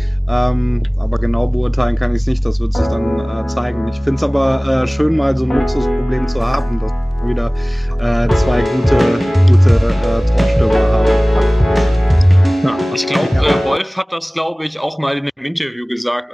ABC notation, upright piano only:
X:1
M:4/4
L:1/16
Q:"Swing 16ths" 1/4=87
K:F#m
V:1 name="Upright piano"
[A,CEG]16 | [B,CEG]16 | [B,EFG]16 | [A,CEG]3 [A,CEG] z8 z2 [A,CEF]2 |
[A,CEG]3 [A,CEG] z8 z2 [A,CEF]2 |]